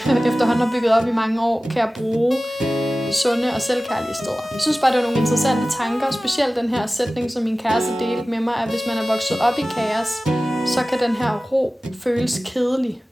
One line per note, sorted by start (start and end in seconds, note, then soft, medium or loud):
0.04 0.51 B2 medium
0.04 0.52 D#3 medium
0.04 0.53 F#3 medium
0.04 0.53 B3 medium
0.04 0.53 D#4 medium
0.04 0.54 B4 medium
0.04 0.91 B4 medium
0.52 0.78 B2 soft
0.52 0.79 D#3 soft
0.52 0.79 F#3 soft
0.91 1.30 A4 medium
0.99 1.26 B2 medium
0.99 1.27 D#3 medium
0.99 1.27 F#3 medium
1.63 1.90 B2 medium
1.63 1.90 D#3 medium
1.63 1.91 F#3 medium
1.96 2.10 B2 medium
1.96 2.12 D#3 medium
1.96 2.13 F#3 medium
2.11 2.38 B2 soft
2.11 2.39 D#3 soft
2.11 2.39 F#3 soft
2.31 3.21 C#5 medium
2.60 3.06 C#3 medium
2.60 3.08 G#3 medium
2.60 3.09 C#4 medium
2.60 3.09 E4 medium
2.60 3.09 G#4 medium
3.07 3.33 C#3 soft
3.07 3.34 G#3 soft
3.25 3.85 C#5 medium
3.54 3.81 C#3 soft
3.54 3.82 G#3 medium
3.89 4.23 E5 medium
4.19 4.45 C#3 soft
4.19 4.46 G#3 medium
4.19 4.84 D#5 medium
4.51 4.67 C#3 medium
4.51 4.69 G#3 medium
4.68 4.94 C#3 soft
4.68 4.95 G#3 medium
4.84 5.18 C#5 medium
5.15 5.61 G#2 medium
5.15 5.63 D#3 medium
5.15 5.63 G#3 medium
5.15 5.64 B3 medium
5.15 5.64 D#4 medium
5.15 5.64 G#4 medium
5.15 5.80 B4 medium
5.62 5.89 G#2 soft
5.62 5.89 D#3 soft
5.62 5.90 G#3 soft
5.81 6.26 G#4 medium
6.10 6.36 G#2 medium
6.10 6.37 D#3 medium
6.10 6.37 G#3 medium
6.26 6.40 F#4 medium
6.74 7.00 G#2 medium
6.74 7.01 D#3 medium
6.74 7.01 G#3 medium
7.06 7.20 G#2 medium
7.06 7.21 D#3 medium
7.06 7.23 G#3 medium
7.21 7.48 G#2 medium
7.21 7.48 D#3 medium
7.21 7.49 G#3 medium
7.69 8.16 F#3 medium
7.69 8.18 C#4 medium
7.69 8.19 F#4 medium
7.69 8.19 A4 medium
8.18 8.44 F#3 soft
8.18 8.45 C#4 soft
8.66 8.92 F#3 soft
8.66 8.93 C#4 medium
8.66 8.98 C#5 medium
9.00 9.65 C#5 loud
9.30 9.56 F#3 medium
9.30 9.57 C#4 medium
9.62 9.76 F#3 medium
9.62 9.79 C#4 medium
9.62 10.25 A4 medium
9.77 10.03 F#3 soft
9.77 10.05 C#4 soft
10.26 10.73 B2 medium
10.26 10.74 D#3 medium
10.26 10.74 F#3 medium
10.26 10.74 B3 medium
10.26 10.74 D#4 medium
10.26 11.49 B4 medium
10.26 10.74 B4 medium
10.74 10.99 B2 soft
10.74 11.00 D#3 soft
10.74 11.01 F#3 soft
11.20 11.46 B2 medium
11.20 11.47 D#3 medium
11.20 11.48 F#3 medium
11.83 12.10 B2 medium
11.83 12.11 D#3 medium
11.83 12.11 F#3 medium
12.16 12.31 B2 medium
12.16 12.32 D#3 medium
12.16 12.34 F#3 medium
12.32 12.58 B2 soft
12.32 12.59 D#3 medium
12.32 12.60 F#3 medium